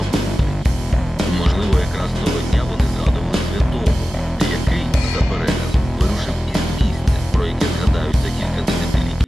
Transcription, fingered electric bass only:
0.00 0.12 G1 medium
0.14 0.38 G1 medium
0.39 0.65 G1 medium
0.65 0.92 E1 medium
0.93 1.19 E1 loud
1.20 1.45 E1 loud
1.46 1.72 E1 medium
1.73 1.98 E1 medium
1.99 2.25 E1 loud
2.26 2.52 E1 medium
2.53 2.79 E1 medium
2.79 3.05 E1 medium
3.07 3.32 E1 medium
3.34 3.59 E1 medium
3.60 3.86 E1 medium
3.87 4.12 E1 loud
4.13 4.39 E1 medium
4.40 4.66 E1 medium
4.67 4.93 E1 loud
4.94 5.19 E1 loud
5.20 5.46 E1 medium
5.48 5.73 E1 medium
5.74 6.00 E1 medium
6.01 6.26 E1 loud
6.28 6.53 E1 medium
6.54 6.79 E1 medium
6.81 7.06 E1 medium
7.08 7.33 E1 medium
7.34 7.59 E1 medium
7.61 7.87 E1 medium
7.87 8.13 E1 medium
8.14 8.40 E1 medium
8.42 8.67 E1 loud
8.68 8.93 E1 medium
8.94 9.20 E1 medium
9.21 9.24 A1 medium

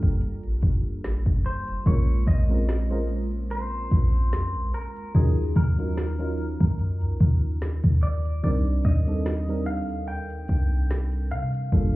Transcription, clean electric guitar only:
0.00 0.18 A#4 medium
1.46 1.84 C5 medium
1.87 2.27 C#5 loud
2.28 3.06 D#5 loud
3.51 4.70 C5 loud
4.74 5.12 A#4 medium
5.16 5.54 G#4 loud
5.57 6.76 A#4 medium
8.03 8.41 D5 medium
8.44 8.82 D5 medium
8.85 9.66 D#5 medium
9.66 10.07 F5 medium
10.08 11.31 G5 loud
11.31 11.95 F5 medium

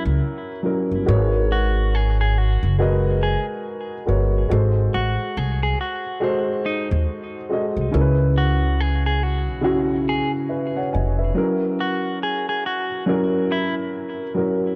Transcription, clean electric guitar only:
1.52 1.95 F#4 medium
1.95 2.17 G#4 medium
2.21 2.38 G#4 medium
2.38 2.76 F#4 medium
3.23 3.45 G#4 medium
4.94 5.37 F#4 medium
5.37 5.60 G#4 medium
5.63 5.78 G#4 medium
5.81 6.19 F#4 medium
6.66 6.88 D#4 medium
8.38 8.80 F#4 medium
8.80 9.03 G#4 medium
9.06 9.23 G#4 medium
9.23 9.61 F#4 medium
10.09 10.31 G#4 medium
11.80 12.18 F#4 medium
12.23 12.46 G#4 medium
12.49 12.64 G#4 medium
12.66 13.04 F#4 medium
13.52 13.74 E4 medium

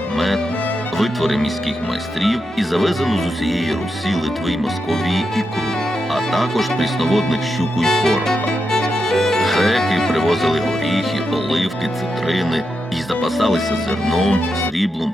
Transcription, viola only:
0.09 0.54 B3 medium
0.53 0.97 C4 medium
0.95 1.38 B3 medium
1.39 1.83 B3 soft
1.85 1.95 B3 soft
1.97 2.01 C4 soft
2.08 2.29 D4 soft
2.30 2.40 E4 soft
2.40 2.45 D4 soft
2.52 2.57 E4 soft
2.63 2.68 F#4 soft
2.75 2.83 D4 medium
2.97 3.20 D4 medium
3.18 3.39 C4 medium
3.40 3.62 B3 soft
3.61 3.73 D4 medium
3.71 3.82 C4 soft
3.83 3.93 D4 soft
3.93 3.98 E4 medium
4.04 4.14 D4 medium
4.15 4.19 C4 medium
4.25 4.30 B3 medium
4.36 4.48 C4 medium
4.46 4.69 B3 medium
4.68 4.89 D4 medium
4.90 4.94 D4 medium
5.00 5.12 D4 soft
5.10 5.22 E4 medium
5.21 5.30 F#4 medium
5.30 5.38 E4 medium
5.53 5.75 E4 medium
5.74 5.96 D4 medium
5.95 6.15 C4 medium
6.16 6.26 E4 medium
6.26 6.30 D4 medium
6.36 6.49 E4 medium
6.47 6.58 F#4 medium
6.58 6.62 E4 medium
6.68 6.73 D4 medium
6.78 6.83 C4 medium
6.89 6.93 D4 medium
7.00 7.41 C4 medium
7.83 8.03 F#4 medium
8.04 8.28 E4 medium
8.26 8.47 C4 medium
8.48 8.69 C4 medium
8.70 8.74 F#4 medium
8.80 8.91 D4 medium
8.90 8.99 F#4 medium
9.00 9.04 F#4 medium
9.11 9.19 G4 medium
9.33 9.41 F#4 medium
9.55 9.63 E4 medium
9.76 9.84 D4 medium
9.97 10.07 D4 medium
10.08 10.12 C4 medium
10.19 10.30 D4 medium
10.28 10.39 E4 medium
10.39 10.47 C4 medium
10.62 10.70 C4 medium
10.83 10.91 B3 medium
11.05 11.10 A3 medium
11.16 11.21 C4 medium
11.27 11.35 B3 medium
11.51 11.72 A3 medium
11.73 12.63 F#3 medium
13.10 13.56 B3 medium
13.54 13.99 A3 medium
13.98 14.43 B3 medium
14.42 14.71 C4 medium

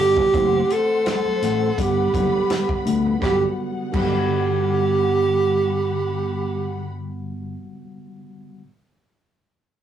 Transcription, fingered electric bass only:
0.00 0.25 G1 medium
0.34 0.61 F#1 medium
1.42 1.70 A1 medium
1.78 2.06 G1 loud
2.14 2.29 F#1 medium
2.86 3.13 D2 medium
3.22 3.43 G1 medium
3.94 7.56 G1 medium

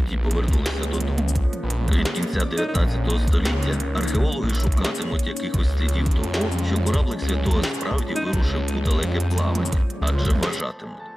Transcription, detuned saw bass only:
0.00 0.47 A#1 loud
0.48 0.65 C#2 medium
0.66 1.44 C#2 loud
1.63 1.87 A#1 loud
1.88 2.04 C#2 medium
2.75 3.27 A#1 loud
3.27 3.44 C#2 medium
3.45 4.24 C#2 loud
4.42 4.66 A#1 loud
4.67 4.83 C#2 medium
5.54 6.05 C#2 loud
6.06 6.23 D#2 medium
6.24 7.03 F2 loud
7.22 7.45 C#2 loud
7.46 7.62 D#2 medium
8.33 8.85 C#2 loud
8.86 9.02 D#2 medium
9.03 9.82 F2 loud
10.01 10.24 C#2 loud
10.25 10.41 D#2 medium

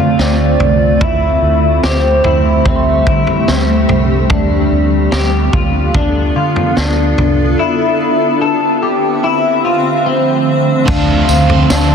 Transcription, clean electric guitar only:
0.00 0.19 F4 medium
0.19 1.01 C4 medium
1.01 1.83 E4 medium
1.84 2.24 G4 medium
2.25 2.66 E4 medium
2.66 3.07 C4 medium
3.07 3.48 E4 medium
3.48 4.30 C4 medium
4.30 5.13 D4 medium
5.12 5.53 G4 medium
5.54 5.95 F4 medium
5.95 6.36 D4 medium
6.36 6.77 F4 medium
6.77 7.59 D4 medium
7.59 8.41 E4 medium
8.41 8.82 A4 medium
8.83 9.23 G4 medium
9.24 9.64 E4 medium
9.65 10.06 F4 medium
10.06 10.88 C4 medium
10.88 11.29 D4 medium
11.29 11.70 C4 medium
11.70 11.94 D4 medium

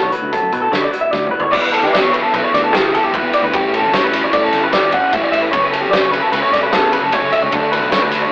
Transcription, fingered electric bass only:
0.02 0.10 B1 medium
0.22 0.30 D2 medium
0.42 0.50 F#2 medium
0.53 0.68 B2 medium
0.72 0.88 D3 medium
1.13 1.28 D2 medium
1.54 1.84 E2 medium
1.82 1.98 E3 medium
2.03 2.18 E2 medium
2.33 2.41 B1 loud
2.53 2.73 D2 medium
2.73 2.96 C#3 loud
3.03 3.11 E2 loud
3.22 3.30 E2 medium
3.42 3.50 D2 medium
3.54 3.83 A1 loud
3.82 3.97 G1 medium
4.03 4.26 A1 medium
4.33 4.48 A2 medium
4.53 4.68 G1 medium
4.82 4.98 G1 medium
5.13 5.20 A1 loud
5.32 5.48 A1 loud
5.53 5.84 F#1 loud
5.82 5.98 F#2 medium
6.02 6.18 F#1 medium
6.32 6.40 C#2 loud
6.51 6.73 E1 medium
6.71 6.95 E2 loud
7.01 7.09 F#1 medium
7.22 7.30 F#1 medium
7.42 7.50 C#2 medium
7.53 7.82 D2 loud
7.82 7.97 B1 medium
8.02 8.25 D2 medium

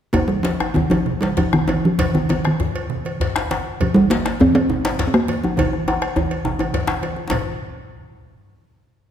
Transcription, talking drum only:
0.13 0.29 A#3 medium
0.28 0.45 G3 medium
0.43 0.76 F3 medium
0.74 0.91 D#3 medium
0.90 1.22 F3 medium
1.21 1.39 G3 medium
1.37 1.55 F3 medium
1.53 1.68 D#3 medium
1.69 1.87 D#3 medium
1.85 2.16 F3 medium
2.15 2.30 D#3 medium
2.30 2.44 D#3 medium
2.47 3.03 D#3 medium
3.81 3.94 F3 medium
3.94 4.12 G3 medium
4.10 4.42 A#3 medium
4.41 4.54 C4 medium
4.55 5.04 C4 medium
5.07 5.15 C4 medium
5.14 5.45 A#3 medium
5.44 5.59 F3 medium
5.57 6.45 D#3 medium
7.30 7.44 A#2 medium

